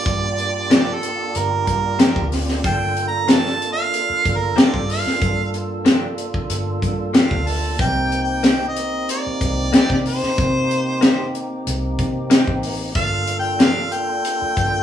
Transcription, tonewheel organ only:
Already playing: A#3 D4 F4 G4
2.64 A#3 D4 F4 A4
7.79 A#3 C4 D#4 G4
12.96 A#3 D4 F4 A4

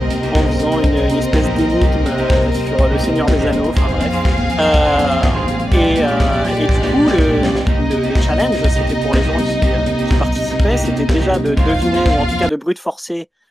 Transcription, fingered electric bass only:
0.11 C3
0.35 C2
0.60 C3
0.84 C2
0.96 C2
1.08 C3
1.34 A#1
1.57 B1
1.82 C2
1.94 C2
2.06 C3
2.30 C2
2.54 C3
2.79 C2
2.91 C2
3.03 C3
3.28 D#1
3.52 E1
3.77 F1
3.89 F1
4.01 F2
4.25 F1
4.50 F2
4.74 F1
4.86 F1
4.99 F2
5.23 G#1
5.47 A1
5.72 A#1
5.83 A#1
5.96 A#2
6.20 A#1
6.45 A#2
6.69 A#1
6.82 A#2
6.94 A#1
7.07 A#2
7.19 A#2
7.42 B1
7.67 C2
7.91 C3
8.15 C2
8.41 C3
8.53 C3
8.65 C2
8.90 C3
9.14 C2
9.38 C3
9.63 C2
9.87 C3
10.11 C2
10.36 C3
10.48 C3
10.60 C2
10.84 C3
11.09 C2
11.33 C3
11.58 F1
11.82 F2
12.06 F1
12.30 F2
12.43 F2

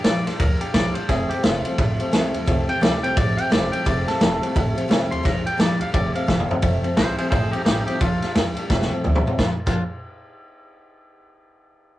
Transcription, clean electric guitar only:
0.05 D5
0.27 C5
0.40 A#4
0.61 G4
0.74 D5
0.94 C5
1.09 G#4
1.29 G4
1.44 F4
2.69 G5
2.82 D5
3.03 G5
3.17 D5
3.37 G5
3.52 D5
3.72 G5
3.86 D5
4.08 A4
5.11 C6
5.25 A#5
5.46 G5
5.60 D5
5.82 F5
5.94 D5
6.16 F5
6.97 G#4 C5
7.18 G#4 C5
7.30 G#4 C5
7.51 D#4 G4
7.65 D#4 G4
7.86 D#4 G4
8.01 F4
9.39 F4
9.67 F4

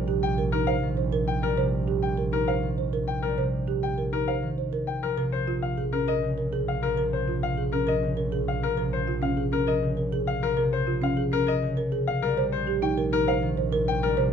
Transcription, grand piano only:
0.23 G5
0.52 A#4
0.67 F5
1.28 G5
1.43 A#4
2.03 G5
2.33 A#4
2.48 F5
3.08 G5
3.23 A#4
3.83 G5
4.13 A#4
4.28 F5
4.87 G5
5.03 A#4
5.32 C5
5.62 F5
5.93 A#4
6.08 D#5
6.68 F5
6.83 A#4
7.13 C5
7.43 F5
7.73 A#4
7.88 D#5
8.48 F5
8.63 A#4
8.93 C5
9.22 F5
9.53 A#4
9.68 D#5
10.27 F5
10.43 A#4
10.73 C5
11.03 F5
11.33 A#4
11.48 D#5
12.07 F5
12.22 A#4
12.52 C5
12.82 G5
13.13 A#4
13.28 F5
13.88 G5
14.03 A#4

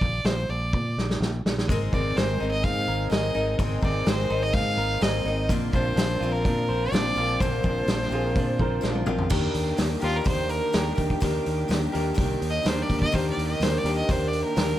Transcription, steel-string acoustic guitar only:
1.70 G#3 C4 D#4 A#4
1.93 C4 D#4 A#4
2.18 G#3 C4 D#4 A#4
2.40 C4 D#4 A#4
3.10 G#3 C4 D#4 A#4
3.35 C4 D#4 A#4
3.59 G#3 C4 D#4 A#4
3.82 C4 D#4 A#4
4.07 G#3 C4 D#4 A#4
4.30 C4 D#4 A#4
5.01 G#3 C4 D#4 A#4
5.25 C4 D#4 A#4
5.50 A#2 D3 F3 A#3 C4 F4
5.74 F3 A#3 C4 F4
5.98 F3 A#3 C4 F4
6.22 F3 A#3 C4 F4
6.92 F3 A#3 C4 F4
7.16 F3 A#3 C4 F4
7.41 A#2 D3 F3 A#3 C4 F4
7.63 F3 A#3 C4 F4
7.88 F3 A#3 C4 F4
8.11 F3 A#3 C4 F4
8.81 F3 A#3 C4 F4
9.06 F3 A#3 C4 F4
9.30 D#3 A#3 D4 G4
9.77 D#3 A#3 D4 G4
10.00 A#3 D4 G4
10.24 D#3 A#3 D4 G4
10.72 D#3 A#3 D4 G4
10.96 A#3 D4 G4
11.20 D#3 A#3 D4 G4
11.68 D#3 A#3 D4 G4
11.92 A#3 D4 G4
12.14 D#3 A#3 D4 G4
12.63 D#3 A#3 D4 G4
13.12 D#3 A#3 D4 G4
13.60 D#3 A#3 D4 G4
13.86 A#3 D4 G4
14.10 D#3 A#3 D4 G4
14.56 D#3 A#3 D4 G4

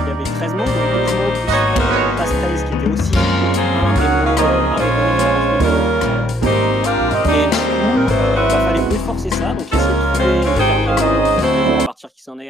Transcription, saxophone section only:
0.56 A#3 D#4 G4 C5
1.51 A#3 D#4 F#4 C#5
1.78 G#3 D#4 F#4 A#4
2.19 F3 B3 D#4 G#4
3.15 G#3 C#4 F4 A#4
3.56 A#3 F4 G#4 C5
3.83 A#3 F4 G#4 C#5
3.97 C#4 G#4 A#4 F#5
4.24 C#4 G#4 A#4 F5
4.38 C#4 G#4 A#4 D#5
4.79 G#3 F4 C5 C#5
5.62 G3 C#4 F4 A#4
6.45 A#3 D#4 G4 C5
6.85 D4 G4 A#4 F5
7.13 C4 G4 A#4 D#5
7.27 A#3 D#4 G4 D5
7.54 A#3 D#4 G4 C5
7.96 G3 C4 D#4 A#4
8.08 F#3 B3 E4 C5
8.36 C4 F#4 B4 E5
9.71 A4
9.78 G#3 C#4 F4 A#4
10.18 G#3 C#4 F4 C5
10.45 G#3 C4 F4 C#5
10.59 D#4 G#4 C5 G5
10.85 C#4 G#4 C5 F5
10.99 C#4 G#4 C5 D#5
11.41 A3 E4 F#4 C5

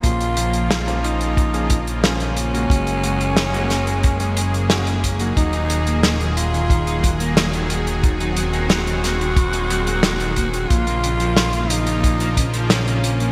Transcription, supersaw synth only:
Already playing: A#3
0.04 C#3 F3 F4
2.70 G#3 G#4
5.37 D#3 F#3
8.04 C4
10.70 C#3 F3 A#3 F4

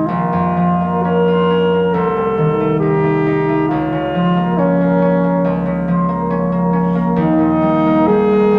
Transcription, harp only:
Already playing: C2 C3 D#3 G#3 C4
0.08 A#1
0.33 F2
0.57 F3
0.81 A#3
1.05 C#4
1.28 F4
1.50 C#4
1.73 A#3
1.94 C2
2.17 C3
2.38 D#3
2.60 A3
2.82 D#4
3.04 A3
3.26 D#4
3.49 A3
3.71 C#2
3.92 C#3
4.15 F3
4.37 A#3
4.58 C#4
4.81 A#3
5.02 C#4
5.24 A#3
5.45 C#2
5.66 C#3
5.88 F3
6.09 A#3
6.30 C#4
6.52 A#3
6.73 C#4
6.95 A#3
7.16 D#2
7.39 A#2
7.62 G3
7.86 A#3
8.09 G3
8.31 A#3
8.52 G3

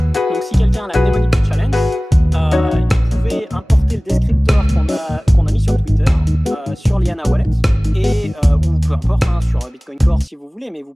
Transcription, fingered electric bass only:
Already playing: D#2
0.55 B1
0.95 B1
1.16 A#1
1.34 G#1
2.13 D#2
2.73 A#1
2.92 A#1
3.71 C#2
4.11 B1
4.31 C#2
4.50 C#2
5.29 G#1
5.89 G#1
6.07 D#2
6.86 B1
7.26 B1
7.46 A#1
7.65 G#1
8.44 D#2
9.04 A#1
9.23 A#1
10.01 C#2

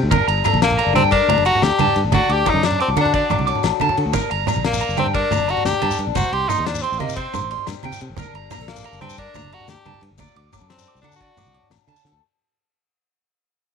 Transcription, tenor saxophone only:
0.63 A#3
0.95 C4
1.12 D4
1.46 F#4
1.63 G4
2.14 F#4
2.32 G4
2.50 D#4
2.65 D4
2.81 C4
3.01 D4
3.15 D4
4.66 A#3
4.99 C4
5.15 D4
5.50 F#4
5.66 G4
6.16 F#4
6.33 G4
6.49 D#4
6.65 D4
6.82 C4
6.99 A#3
7.16 C4
8.68 A#3
9.01 C4
9.19 D4
9.54 F#4
9.70 G4
10.70 C4
11.02 D4
11.16 F#4

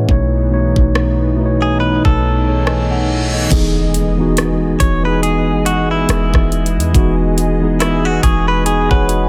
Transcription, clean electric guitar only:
1.62 G#4
1.80 B4
2.05 A4
4.80 C#5
5.05 B4
5.23 G#4
5.66 F#4
5.91 E4
7.80 E4
8.05 F#4
8.23 G#4
8.48 B4
8.66 G#4
8.91 B4

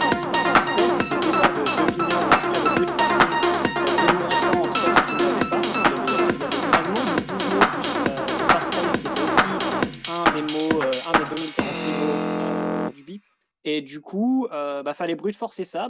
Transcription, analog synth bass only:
0.01 A#1
0.23 A#1
0.34 A#1
0.45 A#1
0.67 A#1
0.78 A#1
0.89 A#1
1.11 C2
1.22 C2
1.33 C2
1.55 C2
1.66 C2
1.77 C2
1.99 C2
2.10 C2
2.21 C2
2.43 C2
2.54 C2
2.65 C2
2.88 C#2
2.99 C#2
3.10 C#2
3.32 C#2
3.43 C#2
3.54 C#2
3.76 C#2
3.87 C#2
3.98 C#2
4.20 C#2
4.31 C#2
4.42 C#2
4.64 F1
4.75 F1
4.86 F1
5.08 F1
5.19 F1
5.30 F1
5.52 F1
5.63 F1
5.74 F1
5.96 F1
6.07 F1
6.19 F1
6.41 A#1
6.52 A#1
6.63 A#1
6.85 A#1
6.96 A#1
7.07 A#1
7.29 A#1
7.40 A#1
7.51 A#1
7.73 A#1
7.84 A#1
7.95 A#1
8.17 C2
8.28 C2
8.39 C2
8.61 C2
8.72 C2
8.83 C2
9.05 C2
9.17 C2
9.27 C2
9.50 C2
9.61 C2
9.72 C2
11.59 F1

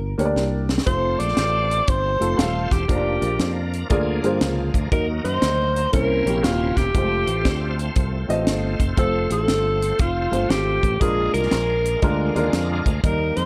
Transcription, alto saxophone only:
Already playing: A#4
0.87 C5
1.19 D5
1.89 C5
2.39 F4
2.72 G4
4.92 A#4
5.25 C5
5.93 A#4
6.44 F4
6.77 G4
8.99 A4
9.32 A4
10.00 F4
10.50 G4
11.00 G#4
11.33 A#4
13.04 A#4
13.37 C5

